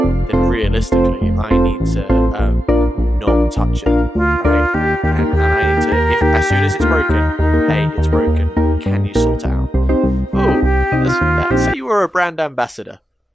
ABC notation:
X:1
M:4/4
L:1/16
Q:1/4=102
K:Bb
V:1 name="Flute"
z16 | z12 F2 F2 | [K:Eb] G2 G2 G4 B2 G4 F2 | E2 E4 z8 z2 |
z6 G2 G3 F3 G2 |]
V:2 name="Synth keys"
z2 [CFAc] z3 [CFAc] z3 [CFAc] z3 [CFAc] z | z2 [DFBd] z3 [DFBd] z3 [DFBf] z3 [DFBd] z | [K:Eb] z2 [GB] [B,EGB] z2 [GB] [B,EGB] z2 [B,EGB] z3 [B,EGB] z | z2 [GB] [B,EGB] z2 [GB] [B,EGB] z2 [B,EGB] z3 [B,EGB] z |
z2 [Gc] [CEGc] z2 [Gc] [CEGe] z2 [CEGe] z3 [CEGc] z |]
V:3 name="Analog synth bass" clef=bass
F,,,2 F,,,2 F,,,2 F,,,2 F,,,2 F,,,2 A,,,2 A,,,2 | B,,,2 B,,,2 B,,,2 B,,,2 B,,,2 B,,,2 D,,2 D,,2 | [K:Eb] E,,2 E,,2 E,,2 E,,2 E,,2 E,,2 G,,2 D,,2 | E,,2 E,,2 E,,2 E,,2 E,,2 E,,2 G,,2 B,,,2 |
C,,2 C,,2 C,,2 C,,2 C,,2 C,,2 E,,2 B,,,2 |]